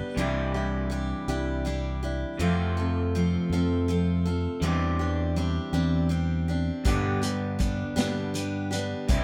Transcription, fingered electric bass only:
0.17 C2
1.28 C2
2.39 F2
3.50 F2
4.61 E2
5.72 E2
6.85 G2
7.96 G2
9.09 C2

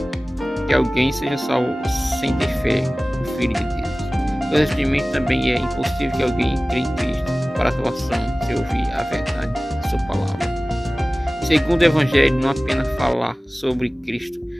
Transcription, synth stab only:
0.00 A3 D#4 F4 C5
0.42 A3 D#4 F4 D#5
1.42 A3 D#4 F4 C5
1.84 D#4 G4 C5
2.27 D#4 G4 C5
2.70 D#4 G4 C5
3.27 D#4 G4 C5
4.13 F4 A4 C5
4.56 F4 A4 C5
4.99 F4 A4 C5
5.56 F4 A4 C5
6.42 D#4 G4 C5
6.85 D#4 G4 C5
7.27 D#4 G4 C5
7.85 D#4 G4 C5
8.42 D4 G4 A#4
9.13 D4 G4 A#4
9.56 D4 G4 A#4
10.13 D4 G4 A#4
10.99 D#4 G4 C5
11.42 D#4 G4 C5
11.85 D#4 G4 D5
12.42 D#4 G4 C5

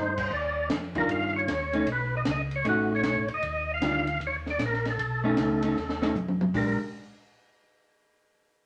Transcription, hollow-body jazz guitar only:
0.95 D#3 G3 D4 F4
1.73 A3 C#4 D#4
2.65 A3 C#4 D#4
3.82 D#3 G3 D4 F4
5.24 A3 C#4 D#4
5.63 A3 C#4 D#4
6.02 A3 C#4 D#4
6.54 G#3 D4 G4

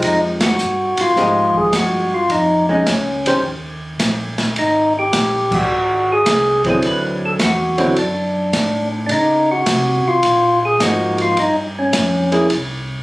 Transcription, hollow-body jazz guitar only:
Already playing: F3 G#3 D#4 G4
1.17 F3 G#3 D#4 G4
2.69 G#3 C#4 D#4
3.26 D#3 C#4 G4 C5
6.65 D3 F#3 C4 E4
7.78 D3 F#3 C4 E4
10.80 F3 A#3 D#4
12.32 A#3 E4 G#4

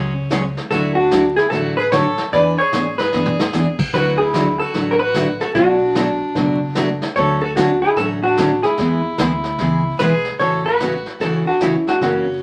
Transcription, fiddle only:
Already playing: C#4
0.70 F#4
0.97 D4
1.37 E4
1.53 F#4
1.78 G#4
1.92 A4
2.32 B4
2.59 G#4
3.00 G#4
3.95 F#4
4.21 E4
4.61 F#4
4.92 F#4
5.01 F#4
5.41 F#4
5.56 D4
7.16 A4
7.43 F#4
7.58 D4
7.84 E4
7.97 F#4
8.23 D4
8.64 E4
9.99 G#4
10.39 A4
10.66 F#4
11.20 F#4
11.46 D4
11.61 C#4
11.87 D4
12.01 C#4

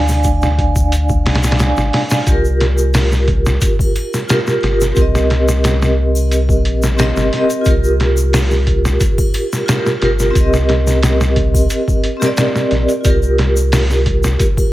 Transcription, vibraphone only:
Already playing: D4 D5 F5 G#5
1.57 D4 D5 F5
1.62 G#5
2.23 F4
2.27 G4
2.32 A#4
4.27 F4 G4
4.32 A#4
4.61 F4 G4
4.65 A#4
4.92 C4 G4
4.99 A#4 D#5
6.97 C4 G4 A#4
7.01 D#5
7.30 C4 G4 A#4
7.35 D#5
7.61 F4
7.66 G4
7.71 A#4
9.66 F4 G4
9.71 A#4
10.00 F4 G4
10.04 A#4
10.31 C4 G4
10.37 A#4 D#5
12.17 C4 G4
12.23 A#4 D5
13.01 F4
13.05 G4
13.10 A#4

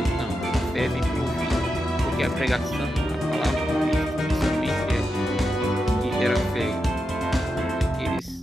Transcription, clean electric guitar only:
0.07 C4 E4 A4 C5
0.20 muted clean electric guitar stroke
0.30 muted clean electric guitar stroke
0.43 C4 E4 A4 D5
0.68 muted clean electric guitar stroke
0.80 G3 D4 E4 B4
0.93 muted clean electric guitar stroke
1.04 G3 D4 E4 B4
1.17 muted clean electric guitar stroke
1.28 muted clean electric guitar stroke
1.41 G3 D4 E4 D5
1.52 muted clean electric guitar stroke
1.64 G3 D4 E4 B4
1.76 muted clean electric guitar stroke
1.89 muted clean electric guitar stroke
1.99 G3 D4 E4 B4
2.12 muted clean electric guitar stroke
2.25 muted clean electric guitar stroke
2.37 G3 D4 E4 B4
2.61 muted clean electric guitar stroke
2.72 G3 D4 E4 B4
2.84 muted clean electric guitar stroke
2.96 A#3 D4 G4 A#4
3.09 muted clean electric guitar stroke
3.21 muted clean electric guitar stroke
3.33 A#3 D4 G4 A#4
3.45 muted clean electric guitar stroke
3.57 A#3 D4 G4 A#4
3.69 muted clean electric guitar stroke
3.81 muted clean electric guitar stroke
3.92 A#3 D4 G4 A#4
4.06 muted clean electric guitar stroke
4.17 muted clean electric guitar stroke
4.29 A#3 D4 G4 C5
4.41 muted clean electric guitar stroke
4.53 A#3 D4 G4 A#4
4.64 A#3 D4 G4 A#4
4.77 muted clean electric guitar stroke
4.88 B3 D4 F#4 B4
5.12 B3 D4 F#4 B4
5.25 B3 D4 F#4 B4
5.36 muted clean electric guitar stroke
5.50 muted clean electric guitar stroke
5.61 B3 D4 F#4 B4
5.73 B3 D4 F#4 B4
5.98 muted clean electric guitar stroke
6.10 B3 D4 F#4 B4
6.24 muted clean electric guitar stroke
6.48 muted clean electric guitar stroke
6.59 C4 E4 A4 D5
6.73 muted clean electric guitar stroke
6.84 C4 E4 A4 C5
7.09 C4 E4 A4 C5
7.21 C4 E4 A4 C5
7.33 muted clean electric guitar stroke
7.46 muted clean electric guitar stroke
7.58 C4 E4 A4 C5
7.70 C4 E4 A4 C5
7.95 muted clean electric guitar stroke
8.05 C4 E4 A4 C5

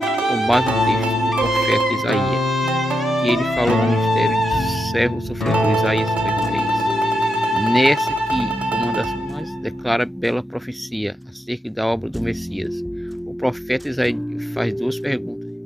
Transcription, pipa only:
0.03 G4
0.18 G4
0.53 A4
0.68 A4
1.03 A4
1.38 C5
1.46 C5
1.56 C5
1.62 C5
1.72 C5
1.80 C5
2.12 C4
2.68 C4
2.90 D4
3.29 E4
3.70 A4
5.54 A4
5.64 A4
5.74 A4
5.86 A4
5.98 A4
6.08 A4
6.16 A4
6.28 A4
6.38 A4
6.47 A4
6.58 A4
6.69 A4
6.80 A4
6.90 A4
7.02 A4
7.12 A4
7.22 A4
7.34 A4
7.43 A4
7.56 A4
7.66 A4
7.76 A4
7.86 A4
7.97 A4
8.07 A4
8.17 A4
8.30 A4
8.40 A4
8.51 A4
8.61 A4
8.72 A4
8.83 A4
8.94 A4
9.04 A4

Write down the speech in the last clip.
com base no texto do profeta Isaías, que ele falou no ministério de servo sofredor, Isaías 53. Nessa que uma das mais declara bela profecia acerca da obra do Messias. O profeta Isaías faz duas perguntas: